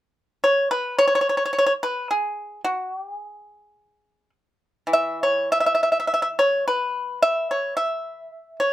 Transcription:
0.44 0.69 C#5 medium
0.71 0.96 B4 medium
0.99 1.05 C#5 medium
1.07 1.13 C#5 medium
1.15 1.20 C#5 medium
1.21 1.27 C#5 soft
1.29 1.35 C#5 medium
1.37 1.43 C#5 soft
1.45 1.50 C#5 medium
1.53 1.57 C#5 soft
1.58 1.64 C#5 medium
1.66 1.72 C#5 medium
1.83 2.07 B4 medium
2.11 2.60 G#4 medium
2.64 2.94 F#4 medium
2.94 3.13 G4 medium
3.13 4.30 G#4 medium
4.87 8.30 E3 soft
4.93 5.19 E5 medium
5.23 5.48 C#5 medium
5.52 5.57 E5 medium
5.60 5.65 E5 soft
5.66 5.72 E5 medium
5.75 5.80 E5 soft
5.83 5.88 E5 soft
5.92 5.97 E5 soft
6.00 6.04 E5 soft
6.07 6.12 E5 soft
6.14 6.19 E5 medium
6.22 6.27 E5 medium
6.39 6.64 C#5 medium
6.68 7.18 B4 medium
7.22 7.47 E5 medium
7.51 7.75 C#5 medium
7.77 8.56 E5 medium
8.60 8.72 C#5 medium

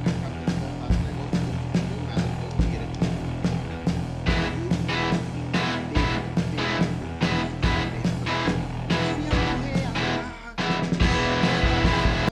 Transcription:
0.06 0.26 E1 medium
0.06 snare loud
0.06 open hi-hat medium
0.27 0.47 E2 medium
0.47 0.88 E1 medium
0.47 snare loud
0.47 open hi-hat medium
0.90 1.08 E1 medium
0.90 kick loud
0.90 snare loud
0.90 open hi-hat medium
1.09 1.30 E1 medium
1.31 1.51 E1 medium
1.31 snare loud
1.31 open hi-hat medium
1.52 1.73 E1 loud
1.74 1.94 E1 medium
1.74 snare loud
1.74 open hi-hat medium
1.95 2.15 E1 medium
2.16 2.56 E1 medium
2.16 snare loud
2.16 open hi-hat medium
2.59 2.78 E1 medium
2.59 kick loud
2.59 snare loud
2.59 open hi-hat medium
2.79 2.98 E1 medium
2.98 3.20 E1 medium
2.98 snare loud
2.98 open hi-hat medium
3.21 3.41 E1 medium
3.42 3.62 E1 medium
3.42 snare loud
3.42 open hi-hat medium
3.64 3.83 E2 medium
3.84 4.24 E1 medium
3.84 snare loud
3.84 open hi-hat medium
4.26 4.47 E1 medium
4.26 4.44 E3 loud
4.26 4.45 G#3 medium
4.26 4.45 B3 medium
4.26 4.46 E4 medium
4.26 kick loud
4.26 snare loud
4.26 open hi-hat medium
4.48 4.68 E1 medium
4.69 4.89 E1 medium
4.69 snare loud
4.69 open hi-hat medium
4.90 5.10 E1 medium
4.90 5.07 E3 loud
4.90 5.08 G#3 loud
4.90 5.08 B3 medium
4.90 5.09 E4 loud
5.11 5.31 E1 medium
5.11 snare loud
5.11 open hi-hat medium
5.33 5.53 E1 medium
5.54 5.93 E1 medium
5.54 5.71 E3 medium
5.54 5.71 G#3 medium
5.54 5.72 B3 loud
5.54 5.72 E4 loud
5.54 snare loud
5.54 open hi-hat medium
5.95 6.15 E1 medium
5.95 6.12 E3 medium
5.95 6.13 G#3 loud
5.95 6.14 B3 medium
5.95 6.14 E4 loud
5.95 kick loud
5.95 snare loud
5.95 open hi-hat medium
6.16 6.36 E1 medium
6.36 6.57 E1 medium
6.36 snare loud
6.36 open hi-hat medium
6.58 6.78 E1 loud
6.58 6.76 E3 medium
6.58 6.76 G#3 loud
6.58 6.76 B3 loud
6.58 6.77 E4 loud
6.79 6.99 E1 medium
6.79 snare loud
6.79 open hi-hat medium
7.01 7.21 E2 medium
7.22 7.61 E1 medium
7.22 7.39 E3 medium
7.22 7.39 G#3 medium
7.22 7.40 B3 medium
7.22 7.40 E4 loud
7.22 snare loud
7.22 open hi-hat medium
7.63 7.83 E1 medium
7.63 7.80 E3 medium
7.63 7.81 G#3 loud
7.63 7.81 B3 medium
7.63 7.82 E4 loud
7.63 kick loud
7.63 snare loud
7.63 open hi-hat medium
7.84 8.03 E1 medium
8.04 8.24 E1 medium
8.04 snare loud
8.04 open hi-hat medium
8.24 8.45 E1 medium
8.24 8.44 E3 loud
8.28 8.44 G#3 loud
8.28 8.45 B3 loud
8.28 8.45 E4 loud
8.45 8.66 E1 medium
8.45 snare loud
8.45 open hi-hat medium
8.66 8.87 E1 medium
8.88 9.28 E1 medium
8.88 9.07 E3 medium
8.88 9.07 G#3 medium
8.88 snare loud
8.88 open hi-hat medium
8.92 9.08 B3 medium
8.92 9.08 E4 loud
9.31 9.50 E1 medium
9.31 9.48 E3 loud
9.31 9.49 G#3 medium
9.31 9.50 B3 loud
9.31 9.50 E4 loud
9.31 kick loud
9.31 snare loud
9.31 open hi-hat medium
9.51 9.70 E1 medium
9.71 9.92 E1 medium
9.71 open hi-hat medium
9.75 snare loud
9.94 10.14 E1 medium
9.94 10.12 E3 loud
9.94 10.13 G#3 loud
9.94 10.13 B3 loud
9.98 10.13 E4 loud
10.58 10.75 E3 medium
10.58 10.76 G#3 loud
10.58 10.76 B3 loud
10.58 10.76 E4 loud
10.58 snare medium
10.70 snare medium
10.82 snare medium
10.92 snare medium
11.00 11.38 E1 medium
11.00 11.43 E3 loud
11.00 11.42 G#3 medium
11.00 11.43 B3 loud
11.00 11.45 E4 loud
11.00 kick loud
11.00 snare loud
11.00 crash loud
11.41 11.60 E1 medium
11.41 11.63 E3 medium
11.41 11.64 G#3 medium
11.41 snare loud
11.41 open hi-hat medium
11.45 11.64 B3 loud
11.45 11.65 E4 medium
11.63 11.82 E1 loud
11.63 11.85 E3 medium
11.63 11.84 G#3 loud
11.63 11.85 B3 medium
11.63 11.88 E4 loud
11.63 kick medium
11.84 12.03 E1 loud
11.84 12.26 E3 medium
11.84 12.27 G#3 loud
11.84 12.27 B3 loud
11.84 12.29 E4 loud
11.84 kick loud
11.84 snare loud
11.84 open hi-hat medium
12.04 12.24 E1 medium
12.04 kick medium
12.25 12.29 E1 medium

